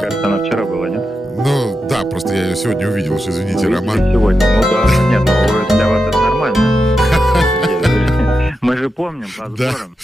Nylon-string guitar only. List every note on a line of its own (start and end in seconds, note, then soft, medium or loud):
0.09 0.93 E3 medium
0.51 1.20 B3 soft
0.51 1.21 E4 soft
0.51 1.21 G4 soft
0.95 1.79 B2 medium
1.38 2.07 B3 soft
1.38 2.07 E4 soft
1.38 2.08 G4 soft
1.82 2.65 E3 medium
2.25 2.94 B3 soft
2.25 2.94 E4 soft
2.25 2.94 G4 soft
2.68 3.51 B2 medium
3.10 3.53 B3 soft
3.10 3.53 E4 soft
3.10 3.53 G4 medium
3.54 3.88 B3 soft
3.54 3.88 E4 soft
3.54 3.89 G4 soft
3.97 4.81 F#3 medium
4.40 5.09 C4 soft
4.40 5.09 F#4 soft
4.40 5.09 A4 soft
4.83 5.66 F#3 medium
5.26 5.95 C4 soft
5.26 5.95 F#4 soft
5.26 5.95 A4 soft
5.69 6.53 A3 medium
6.13 6.81 C4 soft
6.13 6.82 A4 medium
6.13 6.82 F#5 soft
6.55 7.39 A3 medium
6.98 7.40 C4 soft
6.98 7.41 A4 medium
6.98 7.67 F#5 soft
7.42 7.76 C4 soft
7.42 7.76 F#4 soft
7.42 7.76 A4 medium
7.84 8.28 B3 medium
8.27 8.51 B4 soft
8.27 8.51 D#5 medium
8.27 8.51 F#5 soft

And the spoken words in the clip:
кажется, она вчера была, нет? Ну, да, просто я ее сегодня увидел, что, извините, ну, Роман. сегодня. Ну да, ну нет, ну для вас это нормально. Мы же помним по Да,